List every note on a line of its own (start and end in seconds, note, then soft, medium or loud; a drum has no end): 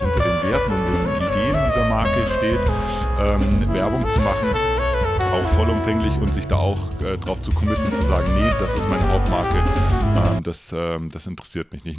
0.02 0.50 E2 medium
0.02 0.18 B4 medium
0.02 kick soft
0.02 open hi-hat soft
0.17 0.45 D5 medium
0.17 kick medium
0.17 ride medium
0.43 0.53 C#5 medium
0.52 0.89 A1 medium
0.52 0.66 B4 medium
0.52 kick soft
0.52 open hi-hat soft
0.70 1.08 A4 medium
0.77 closed hi-hat soft
0.85 snare soft
0.91 1.01 E2 medium
0.91 snare soft
0.91 open hi-hat soft
1.02 1.25 E1 medium
1.02 kick soft
1.02 open hi-hat soft
1.06 1.19 C#5 medium
1.20 1.31 D5 medium
1.26 1.50 G1 medium
1.26 1.56 C#5 medium
1.26 cross-stick soft
1.26 closed hi-hat soft
1.42 open hi-hat soft
1.52 1.75 A#1 medium
1.52 1.71 E5 medium
1.52 kick soft
1.52 snare soft
1.52 open hi-hat soft
1.66 1.93 D#5 loud
1.66 kick soft
1.76 2.00 A1 medium
1.76 closed hi-hat soft
2.02 2.39 E1 medium
2.02 2.26 C#5 medium
2.02 kick soft
2.02 open hi-hat soft
2.26 2.55 C5 medium
2.26 cross-stick medium
2.26 closed hi-hat soft
2.41 muted upright bass stroke soft
2.41 open hi-hat soft
2.52 2.99 E1 medium
2.52 2.70 B4 medium
2.52 kick soft
2.52 open hi-hat soft
2.66 3.42 G#4 medium
2.66 kick medium
2.66 ride medium
2.91 open hi-hat soft
3.01 3.49 B1 medium
3.01 kick soft
3.01 open hi-hat soft
3.26 cross-stick medium
3.26 closed hi-hat medium
3.40 snare soft
3.40 open hi-hat soft
3.51 3.75 F#1 medium
3.51 kick soft
3.51 open hi-hat soft
3.69 4.06 E4 medium
3.77 4.00 G1 medium
3.77 closed hi-hat soft
4.01 4.49 A1 medium
4.01 4.20 A4 loud
4.01 kick soft
4.01 open hi-hat soft
4.16 4.45 C#5 medium
4.16 kick medium
4.16 ride medium
4.43 4.53 B4 loud
4.51 4.99 B1 medium
4.51 4.80 A4 loud
4.51 kick soft
4.51 open hi-hat soft
4.76 4.95 C#5 medium
4.76 closed hi-hat soft
4.94 5.06 B4 medium
5.01 5.49 F#2 medium
5.01 5.18 A4 medium
5.01 kick soft
5.01 open hi-hat soft
5.16 5.47 F#4 medium
5.16 kick soft
5.26 cross-stick medium
5.26 closed hi-hat soft
5.41 6.18 E4 medium
5.41 snare soft
5.51 5.99 E2 medium
5.51 kick soft
5.51 open hi-hat soft
5.76 closed hi-hat soft
5.91 open hi-hat soft
6.01 6.38 C#2 medium
6.01 kick soft
6.01 open hi-hat soft
6.27 cross-stick medium
6.27 closed hi-hat soft
6.41 muted upright bass stroke soft
6.41 open hi-hat soft
6.51 6.88 F#2 medium
6.51 kick soft
6.51 open hi-hat soft
6.76 closed hi-hat soft
6.90 muted upright bass stroke soft
6.90 open hi-hat soft
7.01 7.48 B1 medium
7.01 kick soft
7.01 open hi-hat soft
7.26 cross-stick medium
7.26 closed hi-hat soft
7.51 7.75 E2 medium
7.51 kick soft
7.51 ride medium
7.67 7.79 D5 medium
7.76 8.00 D2 medium
7.76 7.90 C#5 medium
7.76 kick soft
7.76 hi-hat pedal soft
7.76 ride medium
7.84 snare soft
7.91 8.05 A#4 medium
7.91 snare soft
7.91 ride soft
8.01 8.25 C#2 medium
8.01 8.19 B4 medium
8.01 kick soft
8.01 ride soft
8.16 8.29 C#5 medium
8.16 ride soft
8.26 8.50 B1 medium
8.26 8.42 D5 medium
8.26 kick soft
8.26 hi-hat pedal soft
8.26 ride medium
8.41 8.54 D#5 loud
8.41 ride soft
8.51 8.75 A1 medium
8.51 8.66 C#5 medium
8.51 kick soft
8.51 ride medium
8.66 8.80 B4 medium
8.66 ride soft
8.76 9.00 G1 medium
8.76 8.94 A4 medium
8.76 kick soft
8.76 hi-hat pedal soft
8.76 ride medium
8.91 9.05 G#4 medium
8.91 snare soft
8.91 ride soft
9.00 9.25 F#1 medium
9.00 9.19 G4 medium
9.00 kick soft
9.00 ride medium
9.17 9.30 B3 medium
9.25 9.49 A1 medium
9.25 9.41 E4 medium
9.25 kick soft
9.25 hi-hat pedal soft
9.25 ride medium
9.41 9.55 G4 medium
9.41 ride soft
9.50 9.74 E1 medium
9.50 9.91 G#4 medium
9.50 kick soft
9.50 ride medium
9.65 snare soft
9.75 9.99 F#1 medium
9.75 kick soft
9.75 snare soft
9.75 hi-hat pedal soft
9.75 ride medium
9.90 10.04 F#4 medium
9.90 kick medium
9.90 ride soft
10.00 10.24 G#1 medium
10.00 10.39 E4 medium
10.00 kick soft
10.00 ride medium
10.15 snare soft
10.25 10.39 A1 medium
10.25 kick soft
10.25 snare soft
10.25 hi-hat pedal medium
10.25 ride medium